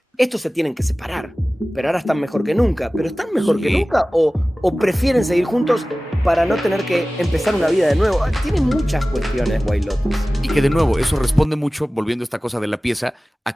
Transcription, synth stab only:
1.16 1.21 A3 medium
1.16 1.21 E4 medium
1.16 1.21 F#4 medium
1.16 1.21 G#4 medium
1.60 2.01 A3 medium
1.60 2.01 E4 medium
1.60 2.01 F#4 medium
1.60 2.01 G#4 medium
2.05 2.33 A3 medium
2.05 2.33 E4 medium
2.05 2.33 F#4 medium
2.05 2.33 G#4 medium
2.35 2.45 G#3 medium
2.35 2.45 D#4 medium
2.35 2.45 F4 medium
2.35 2.45 G4 loud
2.93 3.03 G#3 loud
2.93 3.03 D#4 medium
2.93 3.03 F4 medium
2.93 3.03 G4 loud
3.38 3.44 G#3 medium
3.38 3.44 D#4 medium
3.38 3.44 F4 medium
3.38 3.44 G4 loud
3.46 3.56 G#3 medium
3.46 3.56 D#4 medium
3.46 3.56 F4 medium
3.46 3.56 G4 medium
4.71 4.77 E3 medium
4.71 4.77 B3 medium
4.71 4.77 C#4 medium
4.71 4.77 D#4 medium
5.16 5.57 E3 medium
5.16 5.57 B3 medium
5.16 5.57 C#4 medium
5.16 5.57 D#4 medium
5.60 5.89 E3 medium
5.60 5.89 B3 medium
5.60 5.89 C#4 medium
5.60 5.88 D#4 medium
5.90 6.00 D4 medium
5.90 6.00 A4 medium
5.90 6.00 B4 medium
5.90 6.00 C#5 loud
6.49 6.59 D4 loud
6.49 6.59 A4 medium
6.49 6.59 B4 medium
6.49 6.59 C#5 loud
6.93 6.99 D4 loud
6.93 6.99 A4 medium
6.93 6.99 B4 medium
6.93 6.99 C#5 loud
7.01 7.11 D4 medium
7.01 7.11 A4 medium
7.01 7.11 B4 medium
7.01 7.11 C#5 medium
7.38 7.57 D4 medium
7.38 7.57 A4 medium
7.38 7.57 B4 medium
7.38 7.57 C#5 loud
7.60 7.70 D4 medium
7.60 7.70 A4 medium
7.60 7.70 B4 medium
7.60 7.70 C#5 loud
8.27 8.32 A3 medium
8.27 8.32 E4 medium
8.27 8.32 F#4 medium
8.27 8.32 G#4 medium
8.71 9.12 A3 medium
8.71 9.12 E4 medium
8.71 9.12 F#4 medium
8.71 9.12 G#4 medium
9.16 9.44 A3 medium
9.16 9.44 E4 medium
9.16 9.44 F#4 medium
9.16 9.44 G#4 medium
9.46 9.56 G#3 medium
9.46 9.56 D#4 medium
9.46 9.56 F4 medium
9.46 9.56 G4 loud
10.05 10.14 G#3 loud
10.05 10.14 D#4 medium
10.05 10.14 F4 medium
10.05 10.14 G4 loud
10.49 10.55 G#3 medium
10.49 10.55 D#4 medium
10.49 10.55 F4 medium
10.49 10.55 G4 loud
10.57 10.67 G#3 medium
10.57 10.67 D#4 medium
10.57 10.67 F4 medium
10.57 10.67 G4 medium

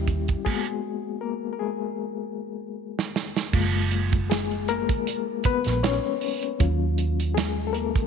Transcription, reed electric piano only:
0.00 0.42 G3 medium
0.00 0.43 C#4 soft
0.00 0.43 E4 medium
0.00 0.42 G4 medium
0.45 1.19 G#3 medium
0.45 0.98 A#3 soft
0.45 0.98 B3 soft
0.45 0.99 F#4 medium
0.45 1.25 G#4 medium
1.21 1.53 A#3 medium
1.21 1.52 A#4 medium
1.53 1.60 A#4 medium
1.59 3.11 G#3 medium
1.59 3.10 G#4 medium
3.53 4.30 G#3 medium
3.53 4.65 A#3 soft
3.53 4.65 F4 medium
4.30 4.66 G#3 medium
4.30 4.69 G#4 medium
4.69 5.42 A#3 medium
4.69 5.48 A#4 medium
5.46 5.82 B3 medium
5.46 5.85 B4 loud
5.83 6.39 C#4 medium
5.83 6.38 C#5 medium
6.60 8.06 F#3 medium
6.60 8.06 C#4 medium
6.60 8.06 F4 medium
7.34 7.66 G#3 medium
7.34 7.68 G#4 medium
7.67 7.74 A4 medium
7.73 8.06 A#3 medium
7.73 8.06 A#4 medium

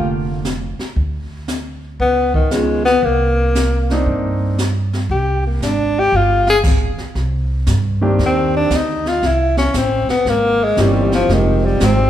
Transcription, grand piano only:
0.00 0.42 D3 medium
0.00 0.42 A3 medium
0.00 0.42 A#3 medium
0.00 0.42 F4 medium
2.52 2.83 D#3 medium
2.52 2.84 B3 soft
2.52 2.84 C#4 soft
2.52 2.84 F4 medium
3.91 4.56 A#3 medium
3.91 4.56 C4 medium
3.91 4.56 D4 medium
3.91 4.56 D#4 medium
8.01 8.67 D#3 medium
8.01 8.67 A#3 medium
8.01 8.68 C4 medium
8.01 8.68 D4 medium
8.01 8.68 G4 medium
10.78 11.29 E3 medium
10.78 11.30 A#3 medium
10.78 11.30 C4 medium
10.78 11.30 C#4 medium
10.78 11.30 G4 medium
11.31 12.09 F3 medium
11.31 12.10 G#3 soft
11.31 12.10 C4 soft
11.31 12.10 D#4 medium
11.31 12.10 G4 medium

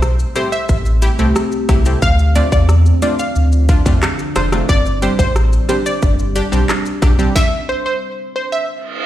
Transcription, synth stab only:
0.36 0.49 A3 medium
0.36 0.49 C4 medium
0.36 0.49 E4 medium
0.36 0.49 G4 medium
1.02 1.09 E4 medium
1.02 1.09 G4 loud
1.19 1.32 A3 medium
1.19 1.32 C4 medium
1.19 1.32 E4 medium
1.19 1.32 G4 medium
1.69 1.76 E4 medium
1.69 1.76 G4 loud
1.86 1.99 A3 medium
1.86 1.99 C4 medium
1.86 1.99 E4 medium
1.86 1.99 G4 medium
2.36 2.49 A3 medium
2.36 2.49 C4 medium
2.36 2.49 D4 medium
2.36 2.49 F4 medium
3.02 3.16 A3 medium
3.02 3.16 C4 medium
3.02 3.16 D4 medium
3.02 3.16 F4 medium
3.69 3.76 D4 medium
3.69 3.76 F4 loud
3.86 3.99 A3 medium
3.86 3.99 C4 medium
3.86 3.99 D4 medium
3.86 3.99 F4 medium
4.36 4.42 D4 medium
4.36 4.42 F4 medium
4.52 4.66 A3 medium
4.52 4.66 C4 medium
4.52 4.66 D4 medium
4.52 4.66 F4 medium
5.02 5.16 G3 medium
5.02 5.16 C4 medium
5.02 5.16 D4 medium
5.02 5.16 G4 medium
5.69 5.82 G3 medium
5.69 5.82 C4 medium
5.69 5.82 D4 medium
5.69 5.82 G4 medium
6.36 6.42 D4 medium
6.36 6.42 G4 loud
6.52 6.66 G3 medium
6.52 6.65 C4 medium
6.52 6.65 D4 medium
6.52 6.65 G4 medium
7.02 7.09 D4 medium
7.02 7.09 G4 loud
7.19 7.32 G3 medium
7.19 7.32 C4 medium
7.19 7.32 D4 medium
7.19 7.32 G4 medium

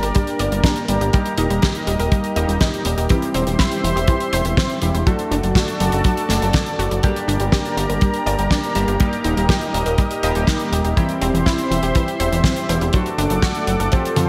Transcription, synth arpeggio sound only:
0.03 0.12 A#4 medium
0.15 0.21 G3 medium
0.40 0.49 D5 loud
0.52 0.62 G3 medium
0.64 0.74 D4 medium
0.89 1.00 G3 medium
1.01 1.11 G4 medium
1.13 1.19 G3 medium
1.38 1.48 D#4 loud
1.50 1.60 G3 medium
1.62 1.72 G4 loud
1.87 1.99 G3 medium
1.99 2.09 A#4 medium
2.12 2.17 G3 medium
2.36 2.46 D#5 loud
2.48 2.58 G3 medium
2.61 2.71 D#4 loud
2.85 2.97 G3 medium
2.98 3.07 G4 medium
3.10 3.16 E3 medium
3.34 3.44 C4 loud
3.47 3.57 E3 medium
3.59 3.69 E4 loud
3.84 3.95 E3 medium
3.96 4.06 G4 medium
4.08 4.14 E3 medium
4.33 4.43 C5 loud
4.45 4.55 E3 medium
4.58 4.67 C4 loud
4.82 4.94 E3 medium
4.94 5.04 E4 medium
5.07 5.13 F#3 medium
5.31 5.41 D4 loud
5.44 5.53 F#3 medium
5.56 5.66 F#4 loud
5.80 5.92 F#3 medium
5.93 6.03 A4 medium
6.05 6.11 F#3 medium
6.30 6.41 A3 medium
6.42 6.48 F#3 medium
6.54 6.60 D4 medium
6.79 6.85 F#4 loud
6.91 7.01 F#3 medium
7.03 7.09 G3 medium
7.28 7.38 D4 loud
7.40 7.50 G3 medium
7.53 7.62 G4 loud
7.77 7.89 G3 medium
7.89 7.99 A#4 medium
8.02 8.08 G3 medium
8.26 8.36 D5 loud
8.39 8.48 G3 medium
8.51 8.61 D4 medium
8.75 8.87 G3 medium
8.88 8.98 G4 medium
9.00 9.06 G3 medium
9.25 9.34 D#4 loud
9.37 9.47 G3 medium
9.49 9.59 G4 loud
9.74 9.86 G3 medium
9.86 9.96 A#4 medium
9.98 10.04 G3 medium
10.23 10.33 D#5 loud
10.35 10.45 G3 medium
10.48 10.57 D#4 loud
10.72 10.84 G3 medium
10.85 10.94 G4 medium
10.97 11.03 E3 medium
11.21 11.31 C4 loud
11.34 11.43 E3 medium
11.46 11.56 E4 loud
11.71 11.82 E3 medium
11.83 11.93 G4 medium
11.95 12.01 E3 medium
12.20 12.30 C5 loud
12.32 12.42 E3 medium
12.44 12.54 C4 loud
12.69 12.81 E3 medium
12.81 12.91 E4 medium
12.94 13.00 F#3 medium
13.18 13.28 D4 loud
13.31 13.40 F#3 medium
13.43 13.53 F#4 loud
13.67 13.79 F#3 medium
13.80 13.89 A4 medium
13.92 13.98 F3 medium
14.17 14.28 F3 medium

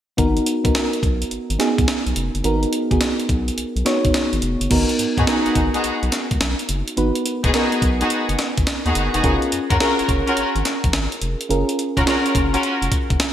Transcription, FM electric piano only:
0.17 0.58 B3 medium
0.17 0.58 D#4 medium
0.17 0.58 F#4 medium
0.17 0.58 A#4 medium
0.64 1.51 B3 medium
0.64 1.51 D#4 medium
0.64 1.51 F#4 medium
0.64 1.52 A#4 medium
1.59 2.37 B3 medium
1.59 2.37 D#4 medium
1.59 2.37 F#4 medium
1.59 2.38 G#4 medium
2.44 2.84 B3 medium
2.44 2.85 D#4 medium
2.44 2.85 F#4 medium
2.44 2.85 A#4 medium
2.91 3.77 B3 medium
2.91 3.78 D#4 medium
2.91 3.78 F#4 medium
2.91 3.78 G#4 medium
3.85 4.63 B3 medium
3.85 4.64 D#4 medium
3.85 4.64 F#4 medium
3.85 4.64 C#5 medium
4.70 5.22 B3 medium
4.70 5.23 D#4 medium
4.70 5.23 F#4 medium
4.70 5.23 A#4 medium
5.27 6.31 B3 medium
5.27 6.31 D#4 medium
5.27 6.31 F#4 medium
5.27 6.32 A#4 medium
6.97 7.49 B3 medium
6.97 7.49 D#4 medium
6.97 7.49 F#4 medium
6.97 7.49 B4 medium
7.53 8.57 B3 medium
7.53 8.57 D#4 medium
7.53 8.58 F#4 medium
7.53 8.58 A#4 medium
9.23 9.75 C#4 medium
9.23 9.76 F4 medium
9.23 9.76 G#4 medium
9.23 9.76 A#4 medium
9.80 10.84 C#4 medium
9.80 10.84 F4 medium
9.80 10.84 G#4 medium
9.80 10.85 A#4 medium
11.49 12.02 C#4 medium
11.49 12.02 F4 medium
11.49 12.02 G#4 medium
11.49 12.02 A#4 medium
12.06 13.10 C#4 medium
12.06 13.10 F4 medium
12.06 13.11 G#4 medium
12.06 13.11 A#4 medium

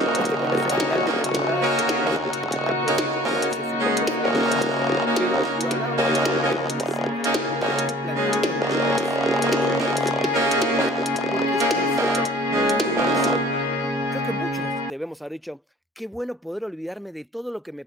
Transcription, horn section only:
0.00 0.66 A#3 medium
0.00 0.66 C#4 medium
0.00 0.66 D#4 medium
0.00 0.66 F#4 medium
0.00 0.66 A#4 medium
0.70 1.05 A#3 medium
0.70 1.05 C#4 medium
0.70 1.05 D#4 medium
0.70 1.05 F#4 medium
0.70 1.05 A#4 medium
1.07 1.23 A#3 medium
1.07 1.23 C#4 medium
1.07 1.23 D#4 medium
1.07 1.23 F#4 medium
1.07 1.23 A#4 loud
1.62 2.02 A#3 loud
1.62 2.02 C#4 loud
1.62 2.02 D#4 medium
1.62 2.02 F#4 medium
1.62 2.02 A#4 loud
2.06 2.15 A#3 medium
2.06 2.15 C#4 medium
2.06 2.15 D#4 medium
2.06 2.15 F#4 medium
2.06 2.15 A#4 medium
2.88 2.97 A#3 medium
2.88 2.97 C#4 medium
2.88 2.97 D#4 medium
2.88 2.97 F#4 medium
2.88 2.97 A#4 medium
3.25 3.47 A#3 loud
3.25 3.47 C#4 loud
3.25 3.47 D#4 medium
3.25 3.47 F#4 medium
3.25 3.47 A#4 loud
3.80 4.02 G#3 medium
3.80 4.02 C#4 medium
3.80 4.02 D#4 medium
3.80 4.02 F#4 medium
3.80 4.02 G#4 medium
4.24 5.02 A#3 medium
4.24 5.02 C#4 medium
4.24 5.02 D#4 medium
4.24 5.02 F#4 medium
4.24 5.02 A#4 medium
5.06 5.41 A#3 medium
5.06 5.41 C#4 medium
5.06 5.41 D#4 medium
5.06 5.41 F#4 medium
5.06 5.41 A#4 medium
5.44 5.59 A#3 medium
5.44 5.59 C#4 medium
5.44 5.59 D#4 medium
5.44 5.59 F#4 medium
5.44 5.59 A#4 loud
5.98 6.38 A#3 loud
5.98 6.38 C#4 medium
5.98 6.38 D#4 medium
5.98 6.38 F#4 medium
5.98 6.38 A#4 loud
6.42 6.52 A#3 medium
6.42 6.52 C#4 medium
6.42 6.52 D#4 medium
6.42 6.52 F#4 medium
6.42 6.52 A#4 loud
7.24 7.34 A#3 medium
7.24 7.34 C#4 medium
7.24 7.34 D#4 medium
7.24 7.34 F#4 medium
7.24 7.34 A#4 loud
7.62 7.83 A#3 loud
7.62 7.83 C#4 medium
7.62 7.83 D#4 medium
7.62 7.83 F#4 medium
7.62 7.83 A#4 loud
8.16 8.38 G#3 medium
8.16 8.38 C#4 medium
8.16 8.38 D#4 medium
8.16 8.38 F#4 medium
8.16 8.38 G#4 medium
8.60 9.38 A#3 medium
8.60 9.38 C#4 medium
8.60 9.38 D#4 medium
8.60 9.38 F#4 medium
8.60 9.38 A#4 medium
9.42 9.77 A#3 medium
9.42 9.77 C#4 medium
9.42 9.77 D#4 medium
9.42 9.77 F#4 medium
9.42 9.77 A#4 medium
9.80 9.95 A#3 medium
9.80 9.95 C#4 medium
9.80 9.95 D#4 medium
9.80 9.95 F#4 medium
9.80 9.95 A#4 loud
10.34 10.75 A#3 loud
10.34 10.75 C#4 loud
10.34 10.75 D#4 medium
10.34 10.75 F#4 medium
10.34 10.75 A#4 loud
10.79 10.88 A#3 medium
10.79 10.88 C#4 medium
10.79 10.88 D#4 medium
10.79 10.88 F#4 medium
10.79 10.88 A#4 loud
11.60 11.70 A#3 medium
11.60 11.70 C#4 medium
11.60 11.70 D#4 medium
11.60 11.70 F#4 medium
11.60 11.70 A#4 loud
11.98 12.20 A#3 loud
11.98 12.20 C#4 loud
11.98 12.20 D#4 medium
11.98 12.20 F#4 medium
11.98 12.20 A#4 loud
12.53 12.74 G#3 medium
12.53 12.74 C#4 medium
12.53 12.74 D#4 medium
12.53 12.74 F#4 medium
12.53 12.74 G#4 medium
12.97 13.34 A#3 medium
12.97 13.34 C#4 medium
12.97 13.34 D#4 medium
12.97 13.34 F#4 medium
12.97 13.34 A#4 medium

